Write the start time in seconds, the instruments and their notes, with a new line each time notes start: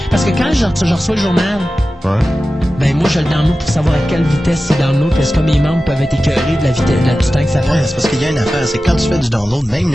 Already playing: electric grand piano E3 G3 A3 C4, clean electric guitar E4 G4 A4
0.11 fingered electric bass G1, electric grand piano F3 A#3 C4, clean electric guitar F4 A4 A#4 C5, closed hi-hat
0.34 closed hi-hat
0.53 fingered electric bass G1, kick, closed hi-hat
0.76 closed hi-hat
0.95 closed hi-hat
1.17 clean electric guitar F4 A4 A#4 C5, closed hi-hat
1.37 snare, closed hi-hat
1.59 clean electric guitar F4 A4 A#4 C5, closed hi-hat
1.78 kick, closed hi-hat
2.01 closed hi-hat
2.19 fingered electric bass D2, electric grand piano F3 A3 C4 E5, kick, snare, closed hi-hat
2.43 closed hi-hat
2.61 muted clean electric guitar stroke, kick, closed hi-hat, high tom
2.84 fingered electric bass D2, muted clean electric guitar stroke, closed hi-hat
3.04 snare, closed hi-hat, mid tom
3.25 clean electric guitar E4 F4 C5, closed hi-hat, mid tom
3.45 kick, closed hi-hat
3.67 closed hi-hat, mid tom
3.86 fingered electric bass A#1, electric grand piano D3 F3 C4, clean electric guitar F4 A4 A#4 D5, lead electric guitar A#4, kick, closed hi-hat, crash
4.10 closed hi-hat
4.30 closed hi-hat
4.51 muted clean electric guitar stroke, closed hi-hat
4.70 lead electric guitar C5, snare, closed hi-hat
4.93 muted clean electric guitar stroke, closed hi-hat
5.11 electric grand piano G3 A3 C4, clean electric guitar F4 G4 A4 E5, kick, closed hi-hat
5.33 kick, closed hi-hat
5.53 lead electric guitar E5, kick, closed hi-hat
5.96 closed hi-hat
6.18 fingered electric bass F1, closed hi-hat
6.36 clean electric guitar F4 G4 A4 E5, snare, closed hi-hat
6.59 closed hi-hat
6.77 fingered electric bass G1, electric grand piano F3 A#3 C4, clean electric guitar F4 A4 A#4 C5, lead electric guitar D5, closed hi-hat
7.01 closed hi-hat
7.20 fingered electric bass G1, lead electric guitar C5, kick, closed hi-hat
7.43 closed hi-hat
7.62 closed hi-hat
7.83 muted clean electric guitar stroke, closed hi-hat
8.03 lead electric guitar A4, muted clean electric guitar stroke, snare, closed hi-hat
8.26 muted clean electric guitar stroke, closed hi-hat
8.45 clean electric guitar F4 A4 A#4 C5, snare, closed hi-hat
8.68 closed hi-hat
8.86 fingered electric bass D2, electric grand piano F3 A3 C4 E5, kick, closed hi-hat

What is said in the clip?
Parce que quand je, je reçois le journal, Ouais. Ben moi, je le download pour savoir à quelle vitesse il download, parce que mes membres peuvent être écœurés de la vitesse, du temps que ça prend. Ouais, c'est parce qu'il y a une affaire, c'est quand tu fais du download, même